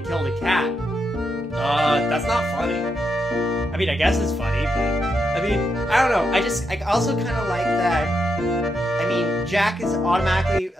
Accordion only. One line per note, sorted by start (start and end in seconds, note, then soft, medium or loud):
0.05 0.39 A#4 medium
0.41 0.58 A#4 medium
0.59 0.68 A#4 medium
0.78 0.85 A4 medium
0.85 0.92 G4 medium
0.92 1.15 A4 medium
1.16 1.40 A#4 medium
1.52 1.74 A#4 medium
1.52 1.73 D5 medium
1.76 2.09 D5 medium
1.76 2.13 F5 loud
2.12 2.17 E5 medium
2.12 2.17 G5 loud
2.24 2.57 D5 medium
2.24 2.61 F5 medium
2.60 2.82 F4 medium
2.60 2.84 C5 loud
2.83 2.89 A#4 medium
2.83 2.88 D5 medium
2.95 3.63 A#4 medium
2.95 3.64 D5 medium
4.41 4.63 A#4 medium
4.41 4.63 D5 medium
4.64 4.98 D5 medium
4.64 4.98 F5 loud
5.01 5.12 E5 medium
5.01 5.12 G5 loud
5.13 5.46 D5 medium
5.13 5.46 F5 medium
5.49 5.72 G4 medium
5.49 5.71 C5 loud
5.73 5.84 A#4 medium
5.73 5.83 D5 medium
5.85 6.54 A#4 medium
5.85 6.53 D5 medium
7.29 7.52 A#4 medium
7.29 7.52 D5 medium
7.54 7.87 D5 medium
7.54 7.87 F5 loud
7.90 8.01 E5 medium
7.90 8.02 G5 loud
8.02 8.35 D5 medium
8.02 8.39 F5 medium
8.38 8.60 F4 medium
8.38 8.60 C5 loud
8.62 8.68 A#4 medium
8.62 8.68 D5 medium
8.74 9.43 A#4 medium
8.74 9.42 D5 medium
10.19 10.41 C5 medium
10.19 10.41 E5 loud
10.44 10.59 D5 medium
10.44 10.59 F5 loud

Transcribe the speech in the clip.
killed a cat. Uh, that's not funny. I mean, I guess it's funny, but I mean, I don't know. I just, I also kind of like that. I mean, Jack is automatically